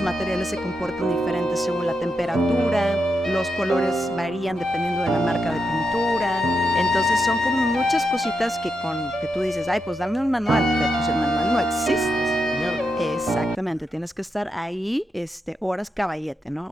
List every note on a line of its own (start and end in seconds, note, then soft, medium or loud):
0.00 2.30 D#2 soft
0.00 0.58 D#5 medium
0.57 1.03 A#4 medium
1.01 2.31 D#4 soft
1.01 2.31 F#4 soft
1.01 2.34 C5 medium
2.34 5.02 F2 soft
2.34 3.26 D5 medium
3.24 3.71 D#5 medium
3.69 5.02 C4 soft
3.69 5.03 G4 soft
3.69 4.14 F5 medium
4.59 5.08 G5 medium
5.06 7.74 A#1 soft
5.06 5.52 F5 medium
5.52 7.74 A#5 medium
6.43 10.49 F2 soft
7.77 8.24 G5 medium
8.23 9.14 F5 medium
9.12 10.03 D5 medium
10.48 13.23 D#2 medium
10.48 10.95 F#5 medium
10.94 11.88 F5 medium
11.86 13.23 D#4 soft
11.86 13.24 F#4 soft
11.86 12.82 D#5 medium
12.80 13.30 C5 medium
13.27 13.55 A#1 soft
13.27 13.55 A#4 soft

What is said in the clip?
materiales se comportan diferentes según la temperatura, los colores varían dependiendo de la marca de pintura, entonces son como muchas cositas que con que tú dices, ay, pues dame un manual, pero pues el manual no existe. Exactamente, tienes que estar ahí, este, horas caballete, ¿no?